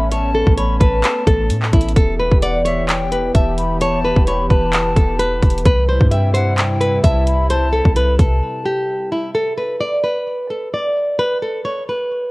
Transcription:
0.00 0.44 A1 loud
0.00 1.92 A3 medium
0.00 1.92 B3 medium
0.00 1.93 C#4 loud
0.00 0.11 B5 medium
0.12 0.30 C#5 loud
0.12 0.55 A5 loud
0.12 closed hi-hat medium
0.35 0.53 A4 medium
0.47 0.80 A1 loud
0.47 kick medium
0.58 0.76 C#5 medium
0.58 0.80 B5 medium
0.58 closed hi-hat medium
0.80 1.03 A1 loud
0.80 1.24 B4 medium
0.80 1.46 A5 medium
0.80 kick loud
0.80 closed hi-hat medium
1.04 clap loud
1.04 closed hi-hat medium
1.27 1.52 A1 loud
1.27 1.70 A4 medium
1.27 kick loud
1.27 closed hi-hat medium
1.50 1.72 A2 loud
1.50 closed hi-hat medium
1.62 clap medium
1.73 1.95 A1 loud
1.73 1.91 E4 medium
1.73 kick medium
1.73 closed hi-hat medium
1.73 open hi-hat medium
1.81 closed hi-hat medium
1.89 closed hi-hat medium
1.96 2.30 E1 loud
1.96 5.62 E3 medium
1.96 5.62 B3 medium
1.96 5.62 G4 medium
1.96 2.14 A4 loud
1.96 kick loud
1.96 closed hi-hat medium
2.19 2.37 B4 medium
2.31 3.31 E1 loud
2.31 kick medium
2.42 2.60 D5 medium
2.42 2.64 F#5 medium
2.42 closed hi-hat medium
2.65 3.09 C#5 medium
2.65 2.87 E5 medium
2.65 closed hi-hat medium
2.89 3.32 G5 medium
2.89 clap loud
2.89 closed hi-hat medium
3.12 3.29 B4 medium
3.12 closed hi-hat medium
3.35 4.13 E1 loud
3.35 3.78 E5 medium
3.35 3.57 A5 medium
3.35 kick loud
3.35 closed hi-hat medium
3.58 3.80 B5 medium
3.58 closed hi-hat medium
3.81 3.99 C#5 loud
3.81 4.24 A5 loud
3.81 closed hi-hat medium
4.04 4.22 B4 medium
4.16 4.49 E1 loud
4.16 kick medium
4.27 4.45 C#5 medium
4.27 4.49 B5 loud
4.27 closed hi-hat medium
4.50 4.94 E1 loud
4.50 4.93 B4 medium
4.50 5.61 A5 medium
4.50 kick loud
4.50 closed hi-hat medium
4.73 clap loud
4.73 closed hi-hat medium
4.96 5.41 E1 loud
4.96 5.14 A4 medium
4.96 kick loud
4.96 closed hi-hat medium
5.19 5.63 B4 medium
5.19 closed hi-hat medium
5.42 5.65 E1 loud
5.42 kick medium
5.42 closed hi-hat medium
5.50 closed hi-hat medium
5.58 closed hi-hat medium
5.66 5.99 C2 loud
5.66 9.31 C3 medium
5.66 9.31 G3 medium
5.66 9.31 E4 medium
5.66 5.84 B4 medium
5.66 kick loud
5.66 closed hi-hat medium
5.89 6.06 C5 medium
6.01 7.00 G2 loud
6.01 kick medium
6.11 6.29 E5 medium
6.11 6.34 G5 medium
6.11 closed hi-hat medium
6.34 6.78 C5 medium
6.34 6.57 F#5 medium
6.34 closed hi-hat medium
6.58 7.01 G5 medium
6.58 clap loud
6.58 closed hi-hat medium
6.81 6.99 B4 medium
6.81 closed hi-hat medium
7.04 7.82 C2 loud
7.04 7.47 E5 medium
7.04 7.26 A5 medium
7.04 kick medium
7.04 closed hi-hat medium
7.27 7.49 B5 medium
7.27 closed hi-hat medium
7.50 7.68 C5 medium
7.50 7.94 A5 loud
7.50 closed hi-hat medium
7.73 7.91 A4 medium
7.85 8.18 C2 loud
7.85 kick medium
7.96 8.14 B4 medium
7.96 8.18 B5 medium
7.96 closed hi-hat medium
8.19 8.42 C2 loud
8.19 8.63 A4 medium
8.19 8.85 A5 medium
8.19 kick loud
8.19 closed hi-hat medium
8.65 9.09 G4 medium
9.12 9.30 E4 medium
9.35 9.53 A4 loud
9.58 9.76 B4 medium
9.81 9.99 D5 medium
10.04 10.47 B4 medium
10.50 10.68 A4 medium
10.74 11.17 D5 medium
11.19 11.37 B4 loud
11.42 11.60 A4 medium
11.65 11.83 C#5 medium
11.89 12.30 B4 medium

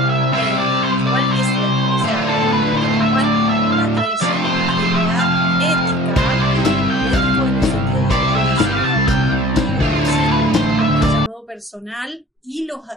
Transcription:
0.00 0.31 C3 medium
0.00 0.32 G3 medium
0.00 0.33 C4 medium
0.00 0.33 E4 medium
0.00 0.33 G4 loud
0.00 0.33 C5 loud
0.09 0.32 E5 loud
0.32 2.02 C3 medium
0.32 2.02 G3 medium
0.32 2.02 C4 medium
0.32 2.02 E4 medium
0.32 2.03 G4 loud
0.32 2.03 C5 loud
0.32 0.58 E5 loud
0.58 0.83 D5 medium
0.83 0.89 C5 medium
1.07 1.32 D5 medium
1.32 2.00 C5 medium
2.02 3.96 D2 medium
2.02 3.96 A2 medium
2.02 3.97 D3 medium
2.02 3.97 A3 medium
2.02 3.97 F4 medium
2.29 2.52 A4 medium
2.53 2.75 B4 medium
2.77 3.02 C5 medium
3.00 3.23 E5 medium
3.24 3.49 D5 medium
3.49 3.72 E5 medium
3.72 3.79 F5 loud
3.98 4.21 E5 loud
4.21 6.15 F2 medium
4.21 6.15 C3 medium
4.21 6.15 F3 loud
4.21 6.16 A3 medium
4.21 6.17 C4 loud
4.21 6.16 F4 loud
4.21 4.28 D5 medium
4.45 4.68 C5 medium
4.70 4.95 C5 medium
4.94 5.01 E5 medium
5.19 5.88 F5 medium
6.16 6.59 C2 loud
6.16 8.08 C3 medium
6.16 8.09 G3 medium
6.16 8.09 C4 loud
6.16 8.10 E4 medium
6.16 8.10 G4 medium
6.16 6.42 C5 medium
6.16 8.11 C5 loud
6.16 kick loud
6.16 closed hi-hat medium
6.42 6.48 D5 medium
6.54 snare soft
6.64 6.86 G1 medium
6.64 6.88 E5 medium
6.64 snare loud
6.64 closed hi-hat medium
6.90 7.15 G5 loud
7.01 7.34 C2 medium
7.13 7.36 F5 medium
7.13 kick loud
7.13 closed hi-hat medium
7.37 7.59 C2 medium
7.62 kick medium
7.62 snare loud
7.62 closed hi-hat medium
7.74 8.12 G1 loud
8.10 8.53 C2 loud
8.10 9.79 C3 medium
8.10 9.79 G3 medium
8.10 9.80 C4 medium
8.10 9.80 E4 medium
8.10 9.80 G4 loud
8.10 9.81 C5 medium
8.10 8.35 D5 medium
8.10 kick loud
8.10 closed hi-hat medium
8.35 8.58 E5 medium
8.58 8.81 G1 medium
8.58 8.65 F5 medium
8.58 snare loud
8.58 closed hi-hat medium
8.65 8.71 G5 medium
8.71 8.84 F5 medium
8.84 9.06 A5 loud
8.96 9.28 C2 medium
9.08 9.31 G5 medium
9.08 kick loud
9.08 closed hi-hat medium
9.32 9.54 C2 loud
9.56 kick medium
9.56 snare loud
9.56 closed hi-hat medium
9.69 9.80 G1 medium
9.79 11.26 D2 loud
9.79 10.45 D2 loud
9.79 11.26 A2 medium
9.79 11.26 D3 medium
9.79 11.26 A3 medium
9.79 11.26 F4 loud
9.79 kick loud
9.79 snare soft
10.05 10.31 A4 medium
10.05 closed hi-hat medium
10.31 10.38 B4 medium
10.54 10.75 A1 medium
10.54 10.80 C5 loud
10.54 snare loud
10.54 closed hi-hat medium
10.79 11.02 E5 loud
10.90 11.22 D2 medium
11.02 11.26 D5 loud
11.02 kick loud
11.02 closed hi-hat medium

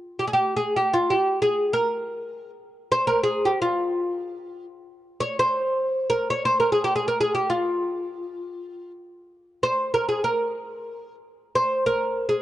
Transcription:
0.19 0.26 G4 medium
0.27 0.33 G#4 medium
0.33 0.55 G4 medium
0.57 0.76 G#4 medium
0.76 0.95 G4 medium
0.94 1.12 F4 medium
1.10 1.42 G4 medium
1.42 1.73 G#4 medium
1.73 2.50 A#4 medium
2.92 3.07 C5 medium
3.07 3.23 A#4 medium
3.23 3.47 G#4 medium
3.45 3.61 G4 medium
3.62 4.64 F4 medium
5.20 5.39 C#5 medium
5.39 6.09 C5 medium
6.10 6.30 A#4 medium
6.30 6.45 C#5 medium
6.45 6.59 C5 medium
6.60 6.72 A#4 medium
6.72 6.84 G#4 medium
6.84 6.95 G4 medium
6.96 7.07 G#4 medium
7.08 7.20 A#4 medium
7.21 7.33 G#4 medium
7.35 7.48 G4 medium
7.50 8.91 F4 medium
9.63 9.94 C5 medium
9.94 10.08 A#4 medium
10.09 10.22 G#4 medium
10.24 11.14 A#4 medium
11.55 11.84 C5 medium
11.86 12.29 A#4 medium
12.29 12.42 G#4 medium

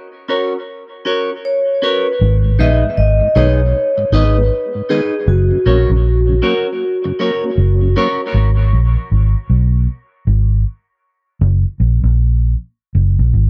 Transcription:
0.28 0.52 C#4 medium
0.28 0.53 F#4 medium
0.28 0.53 A#4 medium
0.28 0.53 C#5 medium
1.05 1.29 C#4 medium
1.05 1.29 F#4 medium
1.05 1.30 A#4 medium
1.05 1.30 C#5 medium
1.45 1.84 C#5 medium
1.82 2.06 C#4 medium
1.82 2.06 F#4 medium
1.82 2.06 A#4 medium
1.82 2.62 B4 medium
1.82 2.07 C#5 medium
2.21 2.57 G#1 loud
2.44 2.52 G#2 medium
2.59 2.82 A#1 medium
2.59 2.71 D#3 medium
2.59 2.71 G#3 medium
2.59 2.71 B3 medium
2.59 2.82 D#4 medium
2.59 2.83 G#4 medium
2.59 2.83 B4 medium
2.59 2.83 D#5 medium
2.59 2.99 E5 medium
2.84 2.90 G#2 medium
2.97 3.20 G#1 medium
2.97 3.37 D#5 loud
3.21 3.28 G#2 medium
3.35 3.72 B1 medium
3.35 3.47 D#3 medium
3.35 3.47 G#3 medium
3.35 3.48 B3 medium
3.35 3.59 D#4 medium
3.35 3.59 G#4 medium
3.35 3.60 B4 medium
3.35 4.09 C#5 loud
3.35 3.60 D#5 medium
3.97 4.05 G#2 medium
3.97 muted clean electric guitar stroke soft
4.12 4.49 G#1 medium
4.12 4.24 D#3 medium
4.12 4.24 G#3 medium
4.12 4.24 B3 medium
4.12 4.36 D#4 medium
4.12 4.37 G#4 medium
4.12 4.37 B4 medium
4.12 4.93 B4 loud
4.12 4.37 D#5 medium
4.37 4.44 G#3 medium
4.37 4.44 B3 medium
4.75 4.82 G#2 medium
4.89 5.01 D#3 medium
4.89 5.01 G#3 medium
4.89 5.01 B3 medium
4.89 5.13 D#4 medium
4.89 5.13 G#4 medium
4.89 5.29 G#4 medium
4.89 5.14 B4 medium
4.89 5.14 D#5 medium
5.28 5.50 F#1 loud
5.28 7.92 F#4 medium
5.51 5.58 F#2 medium
5.51 5.58 C#3 medium
5.66 5.88 A#1 medium
5.66 5.77 F#3 medium
5.66 5.78 A#3 medium
5.66 5.89 C#4 medium
5.66 5.78 C#4 medium
5.66 5.90 F#4 medium
5.66 5.90 A#4 medium
5.66 5.90 C#5 medium
5.90 6.40 A#1 medium
5.90 5.97 F#2 medium
5.90 5.97 C#3 medium
6.28 6.35 F#2 medium
6.28 6.35 C#3 medium
6.42 6.54 F#3 medium
6.42 6.55 A#3 medium
6.42 6.66 C#4 medium
6.42 6.54 C#4 medium
6.42 6.66 F#4 medium
6.42 6.66 A#4 medium
6.42 6.67 C#5 medium
7.04 7.12 F#2 medium
7.04 7.12 C#3 medium
7.04 muted clean electric guitar stroke medium
7.19 7.31 F#3 medium
7.19 7.31 A#3 medium
7.19 7.43 C#4 medium
7.19 7.31 C#4 medium
7.19 7.43 F#4 medium
7.19 7.44 A#4 medium
7.19 7.44 C#5 medium
7.44 7.51 A#3 medium
7.44 7.51 C#4 medium
7.58 7.94 F#1 medium
7.81 7.89 F#2 medium
7.81 7.89 C#3 medium
7.96 8.08 F#3 medium
7.96 8.08 A#3 medium
7.96 8.20 C#4 medium
7.96 8.08 C#4 medium
7.96 8.20 F#4 medium
7.96 8.20 A#4 loud
7.96 8.20 C#5 loud
8.34 8.71 G#1 loud
8.73 8.95 A#1 medium
9.12 9.34 G#1 medium
9.50 9.86 B1 medium
10.27 10.63 G#1 medium
11.41 11.63 F#1 loud
11.80 12.02 A#1 medium
12.03 12.54 A#1 medium
12.95 13.17 F#1 medium
13.19 13.33 A#1 medium
13.34 13.49 G#1 medium

